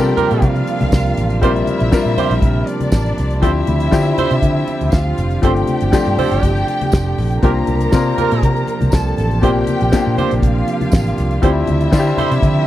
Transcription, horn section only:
0.17 0.50 A#3 loud
0.17 0.50 F4 loud
0.17 0.50 G4 loud
0.17 0.50 A#4 loud
1.42 1.51 C4 medium
1.42 1.51 F4 medium
1.42 1.51 G4 loud
1.42 1.51 C5 loud
2.18 2.34 C4 loud
2.18 2.34 F4 loud
2.18 2.34 G4 loud
2.18 2.34 C5 loud
3.42 3.51 C4 medium
3.42 3.51 G4 loud
3.42 3.51 A4 medium
3.42 3.51 C5 medium
4.18 4.34 C4 loud
4.18 4.34 G4 medium
4.18 4.34 A4 loud
4.18 4.34 C5 loud
5.43 5.52 C4 loud
5.43 5.52 F4 medium
5.43 5.52 A4 medium
5.43 5.52 C5 loud
6.18 6.51 C4 loud
6.18 6.51 F4 loud
6.18 6.51 A4 loud
6.18 6.51 C5 loud
7.43 7.51 A#3 medium
7.43 7.51 F4 medium
7.43 7.52 G4 medium
7.43 7.51 A#4 medium
8.18 8.50 A#3 loud
8.18 8.50 F4 loud
8.18 8.50 G4 loud
8.18 8.50 A#4 loud
9.43 9.51 C4 medium
9.43 9.51 F4 medium
9.43 9.51 G4 medium
9.43 9.51 C5 loud
10.18 10.34 C4 loud
10.18 10.34 F4 loud
10.18 10.34 G4 loud
10.18 10.34 C5 loud
11.42 11.51 C4 medium
11.42 11.51 G4 medium
11.42 11.51 A4 medium
11.42 11.51 C5 medium
12.18 12.34 C4 medium
12.18 12.34 G4 medium
12.18 12.34 A4 medium
12.18 12.34 C5 loud

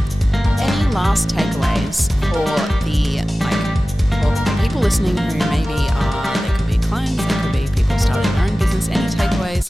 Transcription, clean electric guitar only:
0.34 0.67 A#3 medium
0.68 0.74 C4 medium
0.81 0.85 G3 medium
1.04 1.15 G3 medium
1.39 1.51 A#3 medium
1.62 1.75 F4 medium
2.22 2.30 G3 medium
2.46 2.56 G3 medium
2.70 2.78 G3 medium
3.41 3.50 G3 medium
3.51 3.63 G3 loud
3.64 3.72 G3 medium
4.12 4.45 A#3 medium
4.46 4.52 C4 medium
4.59 4.64 G3 medium
4.82 4.93 G3 medium
5.17 5.29 A#3 medium
5.40 5.53 F4 medium
6.01 6.09 G3 medium
6.24 6.35 G3 medium
6.48 6.56 G3 medium
7.19 7.28 G3 medium
7.30 7.41 G3 loud
7.43 7.50 G3 medium
7.90 8.23 A#3 medium
8.24 8.30 C4 medium
8.37 8.42 G3 medium
8.61 8.71 G3 medium
8.95 9.07 A#3 medium
9.19 9.31 F4 medium

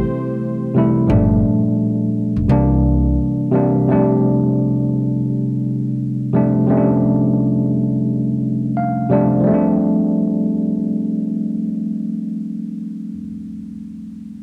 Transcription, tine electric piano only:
0.00 0.74 C3 medium
0.00 0.75 E3 medium
0.00 0.76 G3 medium
0.00 0.77 A3 medium
0.00 0.78 E4 medium
0.74 1.00 C3 medium
0.74 1.00 E3 medium
0.74 1.01 G3 medium
0.74 1.01 A3 medium
0.74 1.02 E4 loud
1.07 1.16 A2 medium
1.07 2.02 F3 medium
1.07 2.02 G3 medium
1.07 2.03 A3 medium
1.07 2.03 D4 loud
1.13 2.05 A#2 medium
2.48 3.36 C3 medium
2.48 3.36 E3 medium
2.48 3.37 G3 medium
2.48 3.37 A#3 medium
2.48 3.37 D4 medium
3.52 3.78 C3 medium
3.52 3.79 E3 medium
3.52 3.79 G3 medium
3.52 3.80 A#3 medium
3.52 3.80 D4 medium
3.89 4.82 C3 medium
3.89 4.82 F3 medium
3.89 4.83 G3 medium
3.89 4.83 A3 medium
3.89 4.84 D4 loud
6.33 6.58 C3 medium
6.33 6.59 F3 medium
6.33 6.59 G3 medium
6.33 6.60 A3 medium
6.33 6.60 D4 medium
6.67 7.61 C3 medium
6.67 7.61 F3 medium
6.67 7.62 G3 medium
6.67 7.62 A3 medium
6.67 6.77 C#4 medium
6.77 7.66 D4 medium
8.77 9.09 F5 medium
9.10 9.36 C3 medium
9.10 9.37 F3 medium
9.10 9.37 G3 medium
9.10 9.38 A3 medium
9.10 9.38 D4 loud
9.10 9.44 D5 medium
9.40 13.12 F3 medium
9.40 13.15 G3 medium
9.47 13.18 A3 medium
9.47 13.22 C4 medium
9.54 13.25 D4 medium

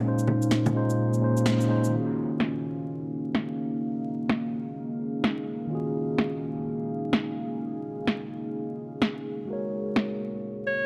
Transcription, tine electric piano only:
0.00 0.73 A#2 medium
0.00 0.02 G#3 medium
0.00 0.72 G#3 medium
0.00 0.04 C#4 medium
0.00 0.06 D#4 medium
0.00 0.08 C5 medium
0.04 0.73 C#4 medium
0.04 0.74 D#4 medium
0.04 0.75 C5 medium
0.73 0.92 A#2 medium
0.73 0.93 G#3 medium
0.73 0.93 C#4 medium
0.73 0.94 D#4 medium
0.77 0.94 C5 medium
1.20 1.65 A#2 medium
1.20 1.66 G#3 medium
1.20 1.67 C#4 medium
1.20 1.68 D#4 medium
1.24 1.68 C5 medium
1.67 1.86 A#2 medium
1.67 1.87 G#3 medium
1.67 1.87 C#4 medium
1.67 1.88 D#4 medium
1.67 1.88 C5 medium
1.88 5.66 D#3 medium
1.88 5.68 C#4 medium
1.93 5.69 F4 medium
1.93 5.70 F#4 medium
1.93 5.71 G#4 medium
5.67 9.45 D#3 medium
5.67 9.46 C#4 medium
5.67 9.47 F4 medium
5.73 9.46 F#4 medium
5.73 9.49 G#4 medium
9.45 10.86 G#3 medium
9.45 10.86 F#4 medium
9.50 10.86 A#4 medium
9.50 10.86 C#5 medium

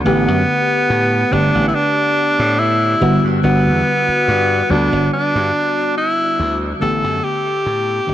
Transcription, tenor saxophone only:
0.06 1.34 B3 loud
1.33 1.67 D4 medium
1.68 1.76 E4 medium
1.74 2.60 D4 loud
2.59 3.24 E4 loud
3.44 4.72 B3 loud
4.70 5.12 D4 loud
5.13 5.93 D4 loud
5.97 6.58 E4 loud
6.82 7.25 A4 loud
7.24 8.14 G4 loud

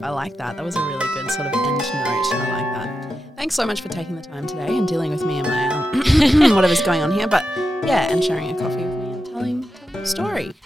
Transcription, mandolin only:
0.76 1.00 C5 medium
1.01 1.26 E5 medium
1.28 1.53 G5 medium
1.53 1.79 C6 medium
1.80 2.05 A5 medium
2.05 2.31 C6 medium
2.31 3.06 C#5 medium
2.31 3.08 A5 medium
5.44 5.71 A5 medium
5.70 6.48 E5 medium
6.50 7.27 D5 medium
7.31 8.07 D5 loud

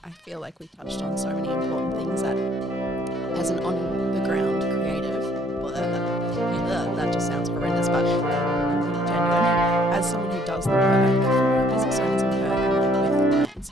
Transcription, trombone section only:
0.82 1.41 G3 medium
1.45 1.88 C4 medium
1.91 1.98 A3 medium
2.06 2.64 G3 medium
2.68 3.26 G3 medium
3.29 3.90 E3 medium
3.89 5.39 G3 medium
5.76 6.33 F3 medium
6.37 6.80 A#3 medium
6.84 6.91 G3 medium
7.00 7.57 F3 medium
7.62 8.18 F3 loud
8.21 8.79 D3 loud
8.83 10.35 F3 loud
10.64 11.22 G3 loud
11.24 11.67 C4 loud
11.71 11.86 A3 medium
11.84 12.44 G3 medium
12.45 13.05 G3 loud
13.09 13.45 D4 loud

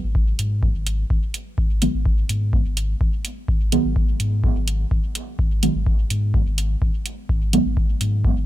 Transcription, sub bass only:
0.04 0.33 G#1 medium
0.39 0.69 G#2 medium
0.75 1.04 G#1 loud
1.10 1.19 G#1 medium
1.58 1.88 G#1 loud
1.94 2.23 G#1 medium
2.29 2.59 G#2 medium
2.66 2.95 G#1 loud
3.01 3.09 G#1 medium
3.48 3.78 G#1 loud
3.85 4.14 G#1 medium
4.20 4.50 G#2 medium
4.56 4.85 G#1 loud
4.91 5.00 G#1 medium
5.39 5.69 G#1 medium
5.75 6.04 G#1 medium
6.10 6.40 G#2 medium
6.47 6.76 G#1 loud
6.82 6.90 G#1 medium
7.29 7.59 G#1 loud
7.66 7.95 G#1 medium
8.01 8.30 G#2 medium
8.37 8.45 G#1 loud

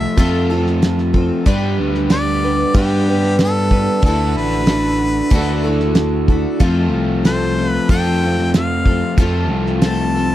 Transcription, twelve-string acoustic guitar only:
0.00 0.17 A3 medium
0.00 0.18 C4 medium
0.00 0.18 F4 medium
0.00 0.18 A4 medium
0.17 0.50 F3 medium
0.17 0.50 A3 medium
0.17 0.50 C4 loud
0.17 0.50 F4 medium
0.17 0.49 A4 medium
0.50 1.15 C4 soft
0.50 1.14 F4 medium
0.50 1.12 A4 medium
1.14 1.46 C4 soft
1.14 1.46 F4 soft
1.14 1.46 A4 soft
1.46 2.09 G3 medium
1.46 2.10 D4 medium
1.46 2.10 G4 loud
1.46 2.11 B4 loud
2.10 2.43 G3 medium
2.10 2.43 D4 medium
2.10 2.43 G4 medium
2.10 2.42 B4 medium
2.43 2.75 D4 soft
2.43 2.75 G4 soft
2.43 2.75 B4 soft
2.75 3.07 G3 medium
2.75 3.08 D4 medium
2.75 3.08 G4 medium
2.75 3.07 B4 medium
3.09 3.73 D4 soft
3.09 3.72 G4 soft
3.09 3.71 B4 medium
3.72 4.06 D4 soft
3.72 4.05 G4 soft
3.72 4.04 B4 medium
4.06 4.69 D3 medium
4.06 4.68 A3 medium
4.06 4.67 E4 medium
4.06 4.68 F#4 medium
4.06 4.70 A4 medium
4.68 5.32 A3 medium
4.68 5.32 E4 medium
4.68 5.32 F#4 medium
4.68 5.34 A4 medium
5.32 5.64 D3 medium
5.32 5.65 A3 medium
5.32 5.65 E4 medium
5.32 5.64 F#4 loud
5.32 5.63 A4 loud
5.64 6.30 E4 medium
5.64 6.29 F#4 medium
5.64 6.29 A4 medium
6.29 6.60 E4 soft
6.29 6.60 F#4 medium
6.29 6.60 A4 medium
6.60 7.25 F3 medium
6.60 7.23 A3 medium
6.60 7.24 C4 medium
6.60 7.25 F4 medium
6.60 7.26 A4 medium
7.25 7.57 A3 medium
7.25 7.58 C4 medium
7.25 7.57 F4 medium
7.25 7.55 A4 medium
7.56 7.89 C4 soft
7.56 7.90 F4 soft
7.56 7.89 A4 soft
7.90 8.22 F3 medium
7.90 8.22 A3 medium
7.90 8.22 C4 medium
7.90 8.23 F4 medium
7.90 8.22 A4 medium
8.23 8.88 C4 soft
8.23 8.86 F4 soft
8.23 8.85 A4 medium
8.86 9.19 C4 soft
8.86 9.19 F4 soft
8.86 9.18 A4 medium
9.19 9.83 F3 medium
9.19 9.83 A3 medium
9.19 9.84 C4 medium
9.19 9.84 F4 medium
9.19 9.84 A4 medium
9.84 10.15 A3 medium
9.84 10.16 C4 medium
9.84 10.16 F4 medium
9.84 10.14 A4 medium
10.16 10.35 C4 soft
10.16 10.35 F4 soft
10.16 10.35 A4 soft

